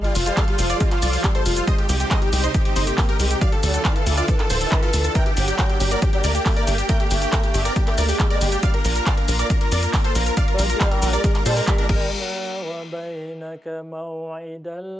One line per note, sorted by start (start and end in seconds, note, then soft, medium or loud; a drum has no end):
0.00 1.66 F3 medium
0.00 1.66 F4 medium
0.00 1.66 A4 medium
0.00 1.66 C5 medium
0.04 0.12 F4 medium
0.04 closed hi-hat soft
0.15 0.31 F1 loud
0.15 0.23 F4 medium
0.15 open hi-hat loud
0.15 shaker medium
0.26 0.34 F4 medium
0.26 closed hi-hat soft
0.26 shaker soft
0.37 0.45 A4 medium
0.37 0.45 F5 loud
0.37 kick loud
0.37 clap loud
0.37 closed hi-hat medium
0.37 shaker soft
0.48 0.56 F4 medium
0.48 closed hi-hat soft
0.59 0.74 F1 loud
0.59 0.66 F4 medium
0.59 0.67 F4 medium
0.59 open hi-hat loud
0.59 shaker medium
0.70 0.77 F4 medium
0.70 0.77 D5 medium
0.70 closed hi-hat soft
0.70 shaker soft
0.81 0.88 F4 medium
0.81 kick loud
0.81 closed hi-hat medium
0.81 shaker soft
0.91 0.99 F4 medium
0.91 clap soft
0.91 closed hi-hat soft
1.02 1.17 C2 medium
1.02 1.10 F4 medium
1.02 1.10 D5 medium
1.02 1.10 D5 loud
1.02 open hi-hat loud
1.02 shaker medium
1.13 1.21 F4 medium
1.13 open hi-hat medium
1.13 shaker soft
1.24 1.32 F4 medium
1.24 kick loud
1.24 clap loud
1.24 closed hi-hat medium
1.24 shaker soft
1.35 1.43 A4 medium
1.35 1.43 C5 loud
1.35 1.43 C5 medium
1.35 closed hi-hat soft
1.46 1.61 F1 medium
1.46 1.53 F4 medium
1.46 1.54 F4 medium
1.46 open hi-hat loud
1.46 shaker medium
1.57 1.64 F4 medium
1.57 closed hi-hat soft
1.57 shaker soft
1.67 3.40 C3 medium
1.67 3.40 C4 medium
1.67 3.40 D#4 medium
1.67 3.40 G4 medium
1.67 1.75 C5 medium
1.67 1.75 D#5 loud
1.67 kick loud
1.67 closed hi-hat medium
1.67 shaker soft
1.78 1.86 G4 medium
1.78 closed hi-hat soft
1.89 2.04 C2 loud
1.89 1.97 G4 medium
1.89 open hi-hat loud
1.89 shaker medium
2.00 2.08 G4 medium
2.00 closed hi-hat soft
2.00 shaker soft
2.11 2.19 C5 medium
2.11 2.19 D#5 loud
2.11 kick loud
2.11 clap loud
2.11 closed hi-hat medium
2.11 shaker soft
2.22 2.29 G4 medium
2.22 2.30 G4 medium
2.22 closed hi-hat soft
2.33 2.48 C2 loud
2.33 2.40 G4 medium
2.33 open hi-hat loud
2.33 shaker medium
2.44 2.51 D#4 medium
2.44 2.51 C5 medium
2.44 closed hi-hat soft
2.44 shaker soft
2.54 2.62 G4 medium
2.54 kick loud
2.54 closed hi-hat medium
2.54 shaker soft
2.65 2.73 G4 medium
2.65 closed hi-hat soft
2.76 2.91 G1 medium
2.76 2.84 D#4 medium
2.76 2.84 C5 loud
2.76 2.84 C5 medium
2.76 open hi-hat loud
2.76 shaker medium
2.87 2.95 G4 medium
2.87 closed hi-hat soft
2.87 shaker soft
2.98 3.05 G4 medium
2.98 3.06 G4 medium
2.98 kick loud
2.98 clap loud
2.98 open hi-hat medium
2.98 shaker soft
3.09 3.16 G4 medium
3.09 3.16 A#4 loud
3.09 closed hi-hat soft
3.20 3.35 C2 loud
3.20 3.27 G4 medium
3.20 open hi-hat loud
3.20 shaker medium
3.31 3.38 G4 medium
3.31 closed hi-hat soft
3.31 shaker soft
3.41 5.14 D3 medium
3.41 11.85 D4 medium
3.41 5.14 F4 medium
3.41 5.14 A4 medium
3.41 3.49 D5 medium
3.41 3.49 F5 loud
3.41 kick loud
3.41 closed hi-hat medium
3.41 shaker soft
3.52 3.60 A4 medium
3.52 closed hi-hat soft
3.63 3.78 D2 loud
3.63 3.71 A4 medium
3.63 open hi-hat loud
3.63 shaker medium
3.74 3.82 A4 medium
3.74 closed hi-hat soft
3.74 shaker soft
3.85 3.92 D5 medium
3.85 3.92 F5 loud
3.85 kick loud
3.85 clap loud
3.85 closed hi-hat medium
3.85 shaker soft
3.96 4.03 A4 medium
3.96 closed hi-hat soft
4.07 4.22 D2 loud
4.07 4.14 A4 medium
4.07 open hi-hat loud
4.07 shaker medium
4.17 4.25 F4 medium
4.17 4.25 D5 loud
4.17 closed hi-hat soft
4.17 shaker soft
4.28 4.36 A4 medium
4.28 kick loud
4.28 closed hi-hat medium
4.28 shaker soft
4.39 4.47 A4 medium
4.39 clap soft
4.39 closed hi-hat soft
4.50 4.65 D1 medium
4.50 4.58 A4 medium
4.50 4.58 C5 medium
4.50 4.58 C5 loud
4.50 open hi-hat loud
4.50 shaker medium
4.61 4.69 A4 medium
4.61 open hi-hat medium
4.61 shaker soft
4.72 4.80 A4 medium
4.72 kick loud
4.72 clap loud
4.72 closed hi-hat medium
4.72 shaker soft
4.83 4.90 F4 medium
4.83 4.90 A4 loud
4.83 closed hi-hat soft
4.93 5.09 D2 medium
4.93 5.01 A4 medium
4.93 open hi-hat loud
4.93 shaker medium
5.04 5.12 A4 medium
5.04 closed hi-hat soft
5.04 shaker soft
5.15 11.85 A#3 medium
5.15 8.60 G4 medium
5.15 5.23 A#4 medium
5.15 5.23 G5 loud
5.15 5.23 G5 medium
5.15 kick loud
5.15 closed hi-hat medium
5.15 shaker soft
5.26 5.34 G4 medium
5.26 closed hi-hat soft
5.37 5.52 G1 loud
5.37 5.45 G4 medium
5.37 open hi-hat loud
5.37 shaker medium
5.48 5.56 G4 medium
5.48 closed hi-hat soft
5.48 shaker soft
5.59 5.66 A#4 medium
5.59 5.66 G5 loud
5.59 5.66 G5 medium
5.59 kick loud
5.59 clap loud
5.59 closed hi-hat medium
5.59 shaker soft
5.70 5.77 G4 medium
5.70 closed hi-hat soft
5.80 5.96 G1 loud
5.80 5.88 G4 medium
5.80 open hi-hat loud
5.80 shaker medium
5.91 5.99 A#4 medium
5.91 5.99 D5 medium
5.91 closed hi-hat soft
5.91 shaker soft
6.02 6.10 G4 medium
6.02 kick loud
6.02 closed hi-hat medium
6.02 shaker soft
6.13 6.21 G4 medium
6.13 closed hi-hat soft
6.24 6.39 D2 medium
6.24 6.32 A#4 medium
6.24 6.32 D5 medium
6.24 6.32 D5 loud
6.24 open hi-hat loud
6.24 shaker medium
6.35 6.42 G4 medium
6.35 6.43 G4 medium
6.35 closed hi-hat soft
6.35 shaker soft
6.46 6.53 G4 medium
6.46 kick loud
6.46 clap loud
6.46 open hi-hat medium
6.46 shaker soft
6.56 6.64 A#4 medium
6.56 6.64 D5 loud
6.56 closed hi-hat soft
6.67 6.83 G1 medium
6.67 6.75 G4 medium
6.67 open hi-hat loud
6.67 shaker medium
6.78 6.86 G4 medium
6.78 closed hi-hat soft
6.78 shaker soft
6.89 6.97 A#4 medium
6.89 6.97 G5 loud
6.89 kick loud
6.89 closed hi-hat medium
6.89 shaker soft
7.00 7.08 G4 medium
7.00 closed hi-hat soft
7.11 7.26 G1 loud
7.11 7.18 G4 medium
7.11 7.19 G4 medium
7.11 open hi-hat loud
7.11 shaker medium
7.22 7.29 G4 medium
7.22 7.30 G4 medium
7.22 closed hi-hat soft
7.22 shaker soft
7.33 7.40 A#4 medium
7.33 7.40 G5 loud
7.33 kick loud
7.33 clap loud
7.33 closed hi-hat medium
7.33 shaker soft
7.43 7.51 G4 medium
7.43 closed hi-hat soft
7.54 7.70 G1 loud
7.54 7.62 G4 medium
7.54 open hi-hat loud
7.54 shaker medium
7.65 7.73 A#4 medium
7.65 7.73 D5 medium
7.65 7.73 D5 loud
7.65 closed hi-hat soft
7.65 shaker soft
7.76 7.84 G4 medium
7.76 kick loud
7.76 closed hi-hat medium
7.76 shaker soft
7.87 7.94 G4 medium
7.87 7.95 G4 medium
7.87 clap soft
7.87 closed hi-hat soft
7.98 8.13 D2 medium
7.98 8.05 A#4 medium
7.98 8.05 D5 loud
7.98 8.06 D5 medium
7.98 open hi-hat loud
7.98 shaker medium
8.09 8.16 G4 medium
8.09 open hi-hat medium
8.09 shaker soft
8.20 8.27 G4 medium
8.20 kick loud
8.20 clap loud
8.20 closed hi-hat medium
8.20 shaker soft
8.30 8.38 A#4 medium
8.30 8.38 D5 loud
8.30 8.38 D5 medium
8.30 closed hi-hat soft
8.41 8.57 G1 medium
8.41 8.49 G4 medium
8.41 open hi-hat loud
8.41 shaker medium
8.52 8.60 G4 medium
8.52 closed hi-hat soft
8.52 shaker soft
8.63 11.86 F4 medium
8.63 8.71 D5 medium
8.63 8.71 F5 loud
8.63 kick loud
8.63 closed hi-hat medium
8.63 shaker soft
8.74 8.82 A#4 medium
8.74 closed hi-hat soft
8.85 9.00 A#1 loud
8.85 8.93 A#4 medium
8.85 open hi-hat loud
8.85 shaker medium
8.96 9.03 A#4 medium
8.96 closed hi-hat soft
8.96 shaker soft
9.06 9.14 D5 medium
9.06 9.14 F5 medium
9.06 kick loud
9.06 clap loud
9.06 closed hi-hat medium
9.06 shaker soft
9.17 9.25 A#4 medium
9.17 closed hi-hat soft
9.28 9.44 A#1 loud
9.28 9.36 A#4 medium
9.28 open hi-hat loud
9.28 shaker medium
9.39 9.47 A#4 medium
9.39 9.47 D5 medium
9.39 closed hi-hat soft
9.39 shaker soft
9.50 9.58 A#4 medium
9.50 kick loud
9.50 closed hi-hat medium
9.50 shaker soft
9.61 9.69 A#4 medium
9.61 closed hi-hat soft
9.72 9.87 F2 medium
9.72 9.79 A#4 medium
9.72 9.79 D5 medium
9.72 9.79 D5 loud
9.72 open hi-hat loud
9.72 shaker medium
9.83 9.90 A#4 medium
9.83 closed hi-hat soft
9.83 shaker soft
9.94 10.01 A#4 medium
9.94 kick loud
9.94 clap loud
9.94 open hi-hat medium
9.94 shaker soft
10.04 10.12 A4 medium
10.04 10.12 C5 medium
10.04 10.12 C5 loud
10.04 closed hi-hat soft
10.15 10.31 A#1 loud
10.15 10.23 A#4 medium
10.15 open hi-hat loud
10.15 shaker medium
10.26 10.34 A#4 medium
10.26 closed hi-hat soft
10.26 shaker soft
10.37 10.45 D5 medium
10.37 10.45 F5 loud
10.37 kick loud
10.37 closed hi-hat medium
10.37 shaker soft
10.48 10.56 A#4 medium
10.48 closed hi-hat soft
10.59 10.74 A#1 loud
10.59 10.66 A#4 medium
10.59 10.67 A#4 medium
10.59 open hi-hat loud
10.59 shaker medium
10.70 10.77 A#4 medium
10.70 closed hi-hat soft
10.70 shaker soft
10.81 10.88 D5 medium
10.81 10.88 F5 loud
10.81 kick loud
10.81 clap loud
10.81 closed hi-hat medium
10.81 shaker soft
10.91 10.99 A#4 medium
10.91 closed hi-hat soft
11.02 11.17 A#1 loud
11.02 11.10 A#4 medium
11.02 open hi-hat medium
11.02 shaker medium
11.13 11.21 A#4 medium
11.13 11.21 D5 medium
11.13 11.21 D5 loud
11.13 closed hi-hat soft
11.13 shaker soft
11.24 11.32 A#4 medium
11.24 kick loud
11.24 closed hi-hat medium
11.24 shaker soft
11.35 11.43 A#4 medium
11.35 clap soft
11.35 closed hi-hat soft
11.46 11.61 A#2 loud
11.46 11.53 A4 medium
11.46 11.53 C5 medium
11.46 open hi-hat loud
11.46 shaker medium
11.57 11.64 A#4 medium
11.57 open hi-hat medium
11.57 shaker soft
11.68 11.75 A#4 medium
11.68 kick loud
11.68 clap loud
11.68 closed hi-hat medium
11.68 shaker soft
11.78 11.86 D4 medium
11.78 11.86 A#4 medium
11.78 closed hi-hat soft
11.89 12.09 G1 loud
11.89 12.09 G3 medium
11.89 12.09 G4 medium
11.89 12.09 A#4 medium
11.89 12.06 A#4 loud
11.89 12.06 A#4 medium
11.89 12.09 D5 medium
11.89 kick loud
11.89 crash medium